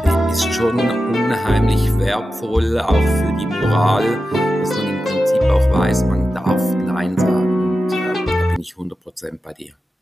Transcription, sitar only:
X:1
M:4/4
L:1/16
Q:"Swing 16ths" 1/4=84
K:Ddor
V:1 name="Sitar"
E2 ^F2 G2 A4 z6 | E3 F3 G2 A2 B2 c2 _E2- | _E2 z8 z2 ^F G A2 |]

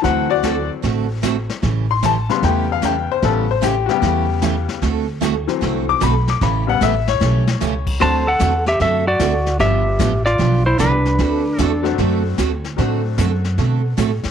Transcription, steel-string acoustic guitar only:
X:1
M:4/4
L:1/8
Q:"Swing" 1/4=151
K:Dmix
V:1 name="Steel-string acoustic guitar"
[D,A,CFA] z [D,A,CFA] z [D,A,CFA] z [D,A,CFA] z | [^C,E,A,^CG] z [C,E,A,CG] z [C,E,A,CG] z [C,E,A,CG] z | [^C,E,A,^CG] z [C,E,A,CG] z [C,E,A,CG] z [C,E,A,CG] z | [D,A,CFA] z [D,A,CFA] z [D,A,CFA] z [D,A,CFA] z |
[^C,E,A,^CG] z [C,E,A,CG] z [C,E,A,CG] z [C,E,A,CG] z | [D,A,CFA] z [D,A,CFA] z [D,A,CFA] z [D,A,CFA] z | [D,=F,B,DG] z [D,F,B,DG] z [D,F,B,DG] z [D,F,B,DG] z | [D,A,CFA] z [D,A,CFA] z [D,A,CFA] z [D,A,CFA] z |
[D,A,CFA] z [D,A,CFA] z [D,A,CFA] z [D,A,CFA] z |]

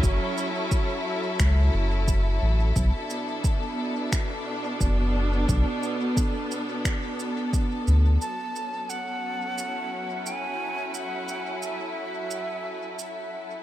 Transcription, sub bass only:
X:1
M:4/4
L:1/8
Q:1/4=88
K:F#m
V:1 name="Sub bass" clef=bass
F,,, z3 C,, F,,,2 A,,, | B,,, z4 z F,,,2 | B,,, z6 D,, | z8 |
z8 |]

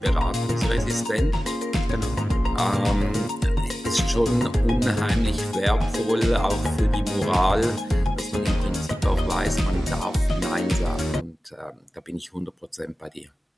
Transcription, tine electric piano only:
X:1
M:4/4
L:1/16
Q:"Swing 16ths" 1/4=107
K:Bbdor
V:1 name="Tine electric piano"
[B,DFAc']8- [B,DFAc']2 [B,DFAc']6 | [B,DFAc']8- [B,DFAc']3 [B,DFAc']4- [B,DFAc'] | [B,EAc]8- [B,EAc]2 [B,EAc]6 | [A,B,Ec]8- [A,B,Ec]3 [B,EAc]3 z2 |
[B,EFGd]8- [B,EFGd]2 [B,EFGd]6 |]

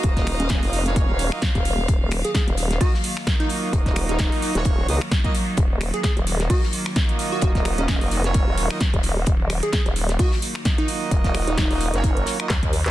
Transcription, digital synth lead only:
X:1
M:4/4
L:1/16
Q:"Swing 16ths" 1/4=130
K:Ebm
V:1 name="Digital synth lead"
G z2 D D z8 z3 | z3 A A z3 G z4 E z2 | z3 E6 z6 z | z3 A A z3 G z6 G |
G z2 D D z8 z3 | z3 A z4 G z4 E z2 | z3 E6 z6 z |]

